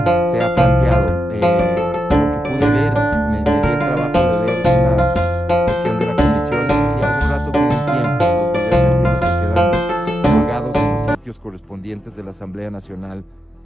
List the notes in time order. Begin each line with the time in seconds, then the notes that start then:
Already playing: D3 D4 F4
0.06 F2 F3
0.40 F5
0.57 C2 F3 F4
0.91 F4
1.08 F2
1.42 F3
1.59 F3 D5
1.77 A4
1.94 A4
2.10 D2 D3
2.45 D5
2.61 A1 D3 D4
2.95 D4
3.12 D2
3.46 D3
3.63 D3 A#4
3.80 F4
3.97 F4
4.14 F2 F3, shaker
4.33 shaker
4.48 D5, shaker
4.58 shaker
4.64 C2 F3, shaker
4.98 F4, shaker
5.08 shaker
5.16 F2 F4, shaker
5.25 shaker
5.33 shaker
5.49 F3
5.67 F3 C5, shaker
5.85 A4
6.01 A4
6.18 D2 D3, shaker
6.36 shaker
6.52 A#4, shaker
6.60 shaker
6.69 A1 D3, shaker
7.02 D4, shaker
7.13 shaker
7.21 D2, shaker
7.29 shaker
7.39 shaker
7.54 D3
7.70 D3 A4, shaker
7.87 F4
8.04 F4
8.20 F2 F3, shaker
8.38 shaker
8.54 D5, shaker
8.64 shaker
8.72 C2 F3, shaker
9.05 F4, shaker
9.15 shaker
9.22 F2 F4, shaker
9.42 shaker
9.56 F3
9.73 F3 C5, shaker
9.89 A4
10.07 A4
10.24 D2 D3, shaker
10.75 A1 D3, shaker
11.08 D4